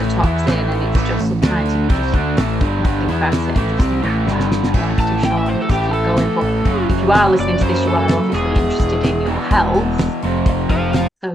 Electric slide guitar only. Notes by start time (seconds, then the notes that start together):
5.00 A5
5.25 G5
5.37 E5
5.48 C5
5.62 A4
5.72 G4
5.93 A4
7.40 D5
7.62 C5
7.88 A4
7.98 A4
8.35 G#4
10.71 C5 F5
10.94 C5 F5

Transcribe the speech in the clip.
a toxin, and it's just sometimes you can just not think about it and just think, ah, well, you know, life's too short and just keep going. But if you are listening to this, you are obviously interested in your health. Yeah. So,